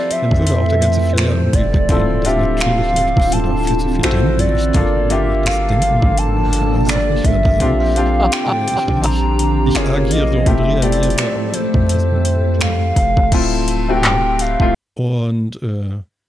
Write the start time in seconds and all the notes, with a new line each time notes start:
Already playing: F3 A3 C4 E4 G4 A4 B4 C5 D5
0.11 E5, closed hi-hat
0.31 F2, kick
0.47 closed hi-hat
0.82 closed hi-hat
1.13 B4
1.18 C5, finger snap, closed hi-hat
1.53 F1 D5, kick, closed hi-hat
1.74 F1, kick
1.89 D1 D3 C4 E4 F4 A4, kick, closed hi-hat
2.25 C4 D4 F4 G4 E5, closed hi-hat
2.60 F5, finger snap, closed hi-hat
2.96 closed hi-hat
3.17 D1, kick
3.32 A5, closed hi-hat
3.67 closed hi-hat
4.03 A1 C4 E4 F#4 A4 C5, finger snap, closed hi-hat
4.39 D5, closed hi-hat
4.74 G1 F3 A#3 D4 F4 A4, kick, closed hi-hat
5.10 A#3 D4 F4 G4 E5, closed hi-hat
5.46 F5, finger snap, closed hi-hat
5.82 closed hi-hat
6.02 G1, kick
6.17 A5, closed hi-hat
6.53 closed hi-hat
6.89 D5, finger snap, closed hi-hat
7.25 G1 E5, kick, closed hi-hat
7.45 G1, kick
7.60 A#1 D3 C4 D4 F4 G4, kick, closed hi-hat
7.96 C4 D4 F4 G4 F5, closed hi-hat
8.32 G5, finger snap, closed hi-hat
8.68 closed hi-hat
8.88 A#1, kick
9.04 A#5, closed hi-hat
9.39 closed hi-hat
9.75 F#1 A#3 C#4 F4 G#4 C#5, finger snap, closed hi-hat
10.11 A#1 D#5, closed hi-hat
10.46 F1 F3 A3 C4 E4 G4 A4 E5, kick, closed hi-hat
10.82 A3 C4 E4 G4 D5, closed hi-hat
10.92 closed hi-hat
11.03 closed hi-hat
11.10 closed hi-hat
11.18 finger snap, closed hi-hat
11.54 C5, closed hi-hat
11.74 F2, kick
11.89 closed hi-hat
12.25 closed hi-hat
12.61 F5, finger snap, closed hi-hat
12.96 F1, kick, closed hi-hat
13.17 F1, kick
13.32 D1 A3 C4 E4 F4 A5, kick, closed hi-hat, crash
13.68 closed hi-hat
13.88 A3 C4 E4 F#4 G5
13.97 G4
14.03 clap, closed hi-hat
14.39 F5, closed hi-hat
14.60 D1 A3 C4 E4 F4, kick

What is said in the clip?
Dann würde auch der ganze Flair irgendwie weggehen und das Natürliche. Ich müsste da viel zu viel denken. Ich, ich das Denken mache ich ja meistens nicht während der Sendung. Äh, ich, ich, ich agiere und reagiere, aber äh, das, ja. Ne? Und äh,